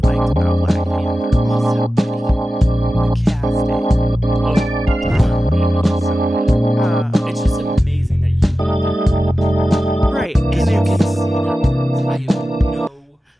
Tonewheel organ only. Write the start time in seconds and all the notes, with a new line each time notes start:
0.03 G#3 C4 D4
0.36 G#3 C4 D4
0.68 G#3 C4 D4
0.86 G#3 C4 D4
1.97 G#3 C4 D4
3.43 G#3 C4 D4
4.22 G#3 C4 D4
4.55 D5
4.87 F5
5.19 G#3 C4 D4
5.51 G#3 C4 D4
5.83 G#3 C4 D4
6.01 G#3 C4 D4
7.13 G#3 C4 D4
8.59 G3 A3 D#4
9.38 G3 A3 D#4
10.35 E3 A#3 D4
10.66 E3 A#3 D4
10.99 E3 A#3 D4
11.16 E3 A#3 D4
12.28 E3 A#3 D4